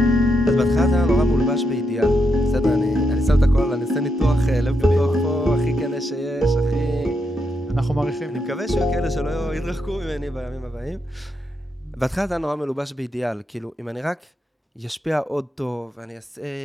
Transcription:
0.00 0.39 F1 medium
0.00 0.33 C4 medium
0.00 0.12 F6 medium
0.00 0.31 G#6 medium
0.00 0.49 A#6 medium
0.47 1.01 C2 medium
0.47 0.71 G#4 medium
0.78 1.02 C4 medium
1.09 1.36 F1 medium
1.09 1.33 F4 medium
1.40 1.88 C4 medium
2.02 2.57 F1 medium
2.02 2.26 G#4 medium
2.33 2.57 C4 soft
2.64 3.19 C2 medium
2.64 2.88 D#4 medium
2.96 3.44 C4 medium
3.28 3.54 F1 medium
3.58 3.82 F4 medium
3.90 4.14 C4 medium
4.21 4.75 A#1 medium
4.21 4.69 C#4 medium
4.84 5.38 F2 medium
4.84 5.08 G#4 medium
5.14 5.39 C4 medium
5.46 5.73 A#1 medium
5.46 5.70 F4 medium
5.78 6.26 C#4 medium
6.41 6.97 A#1 medium
6.41 6.66 A#4 medium
6.73 6.97 C#4 soft
7.05 7.61 F2 medium
7.05 7.30 F4 medium
7.37 7.87 C#4 soft
7.70 7.98 A#1 medium
8.02 8.28 F4 soft
8.35 8.60 C4 soft
8.69 12.37 F1 medium
8.69 12.37 F4 soft
8.73 12.41 G#4 soft
8.73 12.45 C5 soft
8.81 12.49 F5 soft

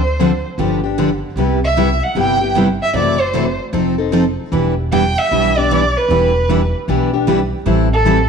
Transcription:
0.00 0.42 D2 medium
0.00 0.44 C5 medium
0.19 0.30 D3 medium
0.19 0.30 F3 medium
0.19 0.30 C4 medium
0.19 0.31 D4 medium
0.19 0.31 A4 medium
0.58 1.21 G1 medium
0.58 0.80 D3 medium
0.58 0.80 F3 medium
0.58 0.80 B3 medium
0.58 0.80 D4 medium
0.58 0.80 G4 medium
0.83 0.98 B3 soft
0.83 0.98 D4 soft
0.83 0.97 G4 medium
0.98 1.09 D3 medium
0.98 1.09 F3 medium
0.98 1.09 B3 medium
0.98 1.09 D4 medium
0.98 1.10 G4 medium
1.36 1.99 C2 medium
1.36 1.59 C3 medium
1.36 1.59 G3 medium
1.36 1.59 B3 medium
1.36 1.59 E4 medium
1.36 1.59 G4 medium
1.64 2.05 E5 medium
1.77 1.88 C3 medium
1.77 1.88 G3 medium
1.77 1.88 B3 medium
1.77 1.88 E4 medium
1.77 1.89 G4 medium
2.03 2.17 F#5 medium
2.15 2.78 G1 medium
2.15 2.37 C3 medium
2.15 2.37 G3 medium
2.15 2.38 B3 medium
2.15 2.38 E4 medium
2.15 2.38 G4 medium
2.15 2.54 G5 medium
2.41 2.56 B3 soft
2.41 2.55 E4 medium
2.41 2.55 G4 medium
2.57 2.67 C3 medium
2.57 2.67 G3 medium
2.57 2.67 B3 medium
2.57 2.68 E4 medium
2.57 2.68 G4 medium
2.82 2.95 E5 medium
2.93 3.57 F#1 medium
2.93 3.16 C3 medium
2.93 3.16 E3 medium
2.93 3.15 F#3 medium
2.93 3.16 A3 medium
2.93 3.15 C4 medium
2.93 3.17 E4 medium
2.93 3.17 F#4 medium
2.93 3.16 A4 medium
2.93 3.22 D5 medium
3.20 3.59 C5 medium
3.33 3.45 C3 medium
3.33 3.45 E3 medium
3.33 3.45 F#3 medium
3.33 3.46 A3 medium
3.33 3.45 C4 medium
3.33 3.46 E4 medium
3.33 3.46 F#4 medium
3.33 3.46 A4 medium
3.73 4.36 F1 medium
3.73 3.94 F3 medium
3.73 3.95 C4 medium
3.73 3.95 D#4 medium
3.73 3.95 A4 medium
3.98 4.11 C4 soft
3.98 4.11 D#4 medium
3.98 4.12 A4 medium
4.12 4.23 F3 medium
4.12 4.24 C4 medium
4.12 4.24 D#4 medium
4.12 4.24 A4 medium
4.52 5.15 E1 medium
4.52 4.73 E3 medium
4.52 4.74 G3 medium
4.52 4.73 B3 medium
4.52 4.73 D4 medium
4.52 4.73 E4 medium
4.52 4.74 G4 medium
4.52 4.74 B4 medium
4.92 5.03 E3 medium
4.92 5.03 G3 medium
4.92 5.03 B3 medium
4.92 5.03 D4 medium
4.92 5.03 E4 medium
4.92 5.03 G4 medium
4.92 5.03 B4 medium
4.92 5.20 G5 medium
5.18 5.59 E5 loud
5.31 5.94 B1 medium
5.31 5.52 E3 medium
5.31 5.52 G3 medium
5.31 5.52 B3 medium
5.31 5.52 D4 medium
5.31 5.53 E4 medium
5.31 5.53 G4 medium
5.31 5.53 B4 medium
5.57 5.71 B3 soft
5.57 5.71 D4 medium
5.57 5.70 G4 medium
5.57 5.99 D5 medium
5.71 5.82 E3 medium
5.71 5.82 G3 medium
5.71 5.82 B3 medium
5.71 5.82 D4 medium
5.71 5.82 E4 medium
5.71 5.82 G4 medium
5.71 5.82 B4 medium
5.97 6.75 B4 medium
6.09 6.72 E1 medium
6.09 6.31 E3 medium
6.09 6.31 G3 medium
6.09 6.31 B3 medium
6.09 6.31 D4 medium
6.09 6.31 E4 medium
6.09 6.31 G4 medium
6.09 6.31 B4 medium
6.49 6.60 E3 medium
6.49 6.60 G3 medium
6.49 6.60 B3 medium
6.49 6.60 D4 medium
6.49 6.61 E4 medium
6.49 6.60 G4 medium
6.49 6.61 B4 medium
6.88 7.51 B1 medium
6.88 7.09 E3 medium
6.88 7.10 G3 medium
6.88 7.10 B3 medium
6.88 7.10 D4 medium
6.88 7.10 E4 medium
6.88 7.10 G4 medium
6.88 7.10 B4 medium
7.13 7.27 B3 soft
7.13 7.27 D4 soft
7.13 7.27 G4 medium
7.27 7.38 E3 medium
7.27 7.38 G3 medium
7.27 7.39 B3 medium
7.27 7.39 D4 medium
7.27 7.39 E4 medium
7.27 7.39 G4 medium
7.27 7.39 B4 medium
7.66 8.28 A1 medium
7.66 7.88 E3 medium
7.66 7.88 G3 medium
7.66 7.88 C4 medium
7.66 7.88 E4 medium
7.66 7.88 A4 medium
7.93 8.28 A4 medium
8.05 8.17 E3 medium
8.05 8.17 G3 medium
8.05 8.17 C4 medium
8.05 8.17 E4 medium
8.05 8.17 A4 medium

